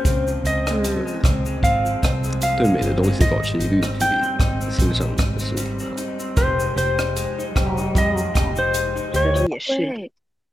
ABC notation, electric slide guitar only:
X:1
M:4/4
L:1/16
Q:"Swing 16ths" 1/4=76
K:Ab
V:1 name="Electric slide guitar"
c2 e6 f4 f4 | e4 g8- g2 z2 | c2 c6 e3 c3 d2 |]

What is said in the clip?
嗯，对美的东西保持一定距离欣赏是挺好的。哦，觉得也是，